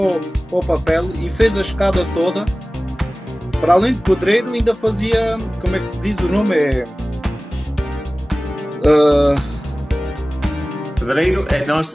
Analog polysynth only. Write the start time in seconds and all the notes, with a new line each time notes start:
Already playing: D4 D#4 G4 A#4
1.41 D4 D#4 G4 A#4
1.94 D4 D#4 G4 A#4
3.53 C4 D4 F4 A4
4.06 C4 D4 F4 A4
5.66 C4 D4 F4 A#4
6.19 C4 D4 F4 A#4
7.78 D4 D#4 G4 A#4
8.31 D4 D#4 G4 A4
9.90 D4 D#4 G4 A#4
10.43 D4 D#4 G4 A#4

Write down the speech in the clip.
o, para o papel e fez a escada toda. Para além de pedreiro, ainda fazia. Como é que se diz o nome? É. Uh... Pedreiro, é, nós,